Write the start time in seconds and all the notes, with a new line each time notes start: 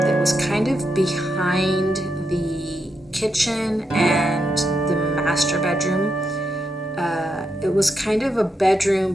Already playing: D3 F3 A3 C#5
0.76 D5
3.89 D3 D5
3.95 A3
4.00 F4
4.05 A4
4.10 D5
4.15 F5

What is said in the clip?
that was kind of behind the kitchen and the master bedroom. Uh, it was kind of a bedroom,